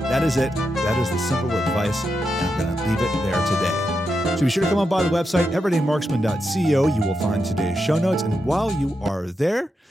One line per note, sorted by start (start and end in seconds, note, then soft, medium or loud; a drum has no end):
0.00 0.32 C2 loud
0.00 0.31 G3 medium
0.00 0.31 G4 medium
0.00 0.31 C5 medium
0.00 0.36 C5 medium
0.00 0.36 E5 loud
0.00 high conga soft
0.00 maracas soft
0.19 high conga loud
0.19 low agogo medium
0.19 maracas soft
0.37 0.89 C2 loud
0.37 0.52 E3 loud
0.37 0.53 E4 medium
0.37 0.53 E5 loud
0.37 high conga soft
0.37 low conga medium
0.37 low agogo loud
0.37 maracas medium
0.55 0.71 E3 medium
0.55 0.71 E4 medium
0.55 0.65 B4 medium
0.55 0.65 D5 medium
0.55 0.71 E5 medium
0.55 high conga soft
0.55 low conga medium
0.55 maracas medium
0.74 1.05 G3 medium
0.74 1.05 G4 medium
0.74 1.10 A4 medium
0.74 1.05 C5 medium
0.74 1.09 C5 loud
0.74 high conga soft
0.74 maracas soft
0.93 1.79 F2 loud
0.93 high conga soft
0.93 low agogo loud
0.93 maracas soft
1.11 1.26 F3 medium
1.11 1.26 F4 medium
1.11 1.31 G4 medium
1.11 1.30 B4 loud
1.11 1.26 F5 medium
1.11 maracas medium
1.29 1.60 F3 medium
1.29 1.60 F4 medium
1.29 1.40 A4 medium
1.29 1.39 D5 loud
1.29 1.60 F5 medium
1.29 high conga soft
1.29 low agogo medium
1.29 maracas medium
1.48 1.83 C5 medium
1.48 1.83 E5 loud
1.48 high conga soft
1.48 maracas soft
1.66 1.97 A3 medium
1.66 1.97 A4 medium
1.66 1.97 C5 medium
1.66 high conga loud
1.66 low agogo loud
1.66 maracas soft
1.85 2.37 C2 medium
1.85 2.04 A4 medium
1.85 2.04 C5 loud
1.85 high conga soft
1.85 maracas medium
2.03 2.19 F3 medium
2.03 2.19 F4 medium
2.03 2.22 F4 medium
2.03 2.21 B4 loud
2.03 2.19 F5 medium
2.03 high conga soft
2.03 low agogo medium
2.03 maracas medium
2.22 2.52 A3 medium
2.22 2.58 F4 medium
2.22 2.52 A4 medium
2.22 2.57 A4 loud
2.22 2.53 C5 medium
2.22 high conga soft
2.22 low agogo loud
2.22 maracas soft
2.40 3.27 C2 loud
2.40 high conga medium
2.40 low agogo medium
2.40 maracas soft
2.59 2.89 E3 medium
2.59 2.89 E4 medium
2.59 2.89 E5 medium
2.59 high conga medium
2.59 maracas medium
2.77 2.95 G4 medium
2.77 2.95 B4 medium
2.77 high conga soft
2.77 low agogo loud
2.77 maracas medium
2.95 3.26 G3 medium
2.95 3.26 G4 medium
2.95 3.31 A4 medium
2.95 3.26 C5 medium
2.95 3.31 C5 loud
2.95 high conga soft
2.95 maracas soft
3.13 high conga loud
3.13 low agogo medium
3.13 maracas soft
3.32 3.84 G2 medium
3.32 3.48 E3 medium
3.32 3.48 E4 medium
3.32 4.03 B4 medium
3.32 4.03 D5 loud
3.32 3.48 E5 loud
3.32 high conga soft
3.32 low conga medium
3.32 low agogo loud
3.32 maracas medium
3.50 3.66 E3 medium
3.50 3.67 E4 medium
3.50 3.67 E5 medium
3.50 high conga soft
3.50 maracas loud
3.69 4.00 G3 medium
3.69 4.00 G4 medium
3.69 4.00 B4 medium
3.69 high conga soft
3.69 maracas soft
3.87 4.22 F2 medium
3.87 high conga soft
3.87 low timbale medium
3.87 low agogo loud
3.87 maracas soft
4.06 4.22 F3 medium
4.06 4.22 F4 loud
4.06 4.24 C5 medium
4.06 4.24 E5 loud
4.06 4.22 F5 medium
4.06 maracas medium
4.24 4.39 F2 loud
4.24 4.37 E4 loud
4.24 4.37 F4 loud
4.24 4.37 A4 loud
4.24 4.34 C5 medium
4.24 4.34 E5 medium
4.24 4.34 F5 loud
4.24 high conga loud
4.24 high timbale medium
4.24 maracas loud
4.61 4.76 F2 medium
4.61 4.74 E4 loud
4.61 4.74 F4 medium
4.61 4.74 A4 loud
4.61 4.71 C5 loud
4.61 4.71 E5 loud
4.61 4.71 F5 medium
4.61 high conga loud
4.61 high timbale loud
4.61 maracas loud
4.98 5.13 F2 medium
4.98 5.11 E4 medium
4.98 5.11 F4 loud
4.98 5.11 A4 loud
4.98 5.08 C5 medium
4.98 5.08 E5 medium
4.98 5.08 F5 medium
4.98 high conga loud
4.98 high timbale loud
4.98 maracas loud
5.35 5.49 F2 loud
5.35 5.48 E4 loud
5.35 5.48 F4 loud
5.35 5.48 A4 medium
5.35 5.45 C5 loud
5.35 5.45 E5 medium
5.35 5.45 F5 medium
5.35 high conga loud
5.35 high timbale loud
5.35 maracas medium
5.72 6.25 E3 medium
5.72 6.25 B3 medium
5.72 6.26 D4 medium
5.72 high conga soft
5.72 low agogo loud
5.72 maracas medium
5.91 high conga soft
5.91 maracas soft
6.09 high conga loud
6.09 low agogo medium
6.09 maracas soft
6.28 6.80 G2 medium
6.28 high conga soft
6.28 low conga medium
6.28 low agogo loud
6.28 maracas medium
6.46 6.64 G5 medium
6.46 high conga soft
6.46 maracas medium
6.65 6.83 F5 medium
6.65 high conga soft
6.65 maracas soft
6.83 7.71 F2 medium
6.83 7.01 D#5 medium
6.83 high conga soft
6.83 low timbale medium
6.83 low agogo loud
6.83 maracas soft
7.01 7.20 F5 loud
7.01 maracas medium
7.20 8.12 G3 medium
7.20 8.12 A3 soft
7.20 8.12 E4 medium
7.20 7.33 E5 medium
7.20 high conga soft
7.20 low agogo medium
7.20 maracas medium
7.33 7.45 D5 medium
7.39 high conga soft
7.39 maracas soft
7.45 7.57 E5 medium
7.58 7.76 F5 loud
7.58 high conga loud
7.58 low agogo loud
7.58 maracas soft
7.76 8.28 A2 medium
7.76 7.94 E5 medium
7.76 high conga soft
7.76 maracas medium
7.95 8.13 D5 medium
7.95 high conga soft
7.95 low agogo medium
7.95 maracas medium
8.13 8.30 G3 soft
8.13 8.30 A3 soft
8.13 8.30 E4 soft
8.13 8.25 A4 medium
8.13 high conga soft
8.13 low agogo loud
8.13 maracas soft
8.31 9.08 C2 medium
8.31 high conga medium
8.31 low timbale medium
8.31 low agogo medium
8.31 maracas soft
8.50 high conga medium
8.50 maracas medium
8.68 high conga soft
8.68 low agogo loud
8.68 maracas medium
8.87 high conga soft
8.87 maracas soft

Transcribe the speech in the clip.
That is it. That is the simple advice, and I'm going to leave it there today. So be sure to come on by the website, everydaymarksman.co. You will find today's show notes. And while you are there,